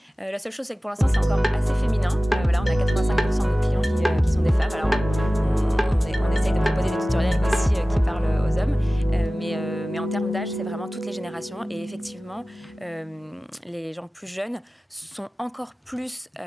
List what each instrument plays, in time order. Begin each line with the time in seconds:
0.99 detuned saw bass G#1, tine electric piano G#3 F#4, ambient pad G#3 F#4 B4, kick
1.03 tine electric piano B4
1.14 claves
1.22 fm electric piano B4, shaker
1.34 tine electric piano G#3 F#4 B4
1.45 cross-stick, claves
1.62 tine electric piano G#3
1.66 tine electric piano F#4 B4, shaker
1.88 shaker
2.10 detuned saw bass G#1, shaker
2.23 shaker
2.31 detuned saw bass B1, cross-stick
2.45 kick
2.54 shaker
2.66 fm electric piano B4, claves
2.72 detuned saw bass G#1, tine electric piano G#3 F#4 B4
2.88 claves
2.96 fm electric piano F#4, shaker
3.08 tine electric piano G#3 F#4 B4
3.18 cross-stick, claves
3.36 tine electric piano G#3, shaker
3.41 tine electric piano F#4 B4
3.62 shaker
3.83 detuned saw bass D#2, claves, shaker
3.97 shaker
4.05 cross-stick
4.18 kick
4.27 shaker
4.46 ambient pad F#3 E4 F#5, tine electric piano G#3 E4 A4, kick
4.50 tine electric piano C#5
4.62 claves
4.70 shaker
4.82 detuned saw bass G#1, tine electric piano G#3 E4 A4 C#5
4.92 cross-stick, claves
5.11 tine electric piano E4 G#4, shaker
5.16 tine electric piano A4 C#5
5.35 shaker
5.57 shaker
5.70 shaker
5.79 cross-stick
5.92 kick
6.01 shaker
6.14 claves
6.20 tine electric piano G#3 E4 A4
6.24 tine electric piano C#5
6.36 claves
6.44 shaker
6.56 tine electric piano G#3 E4 A4 C#5
6.66 cross-stick, claves
6.84 tine electric piano E4 G#4, shaker
6.89 tine electric piano A4 C#5
7.09 detuned saw bass B1, shaker
7.31 detuned saw bass G#1, claves, shaker
7.42 tine electric piano G#3 E4 A4 C#5, shaker
7.51 tine electric piano E4 G#4 A4, cross-stick
7.55 tine electric piano C#5
7.66 detuned saw bass D#2, kick
7.74 detuned saw bass G#1, shaker
7.90 tine electric piano G#3
7.96 detuned saw bass G#1, ambient pad G#3 F#4 B4, tine electric piano F#4, kick
8.02 tine electric piano B4